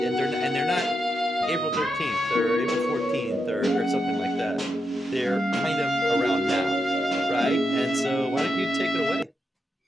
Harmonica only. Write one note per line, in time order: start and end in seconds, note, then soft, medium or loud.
0.00 0.71 F#5 medium
0.71 1.46 F5 medium
1.44 1.75 D#5 medium
1.77 3.28 C#5 medium
3.67 4.56 F#5 medium
5.25 7.46 F5 medium
7.45 8.08 E5 medium
8.06 8.40 F#5 medium
8.38 9.22 E5 medium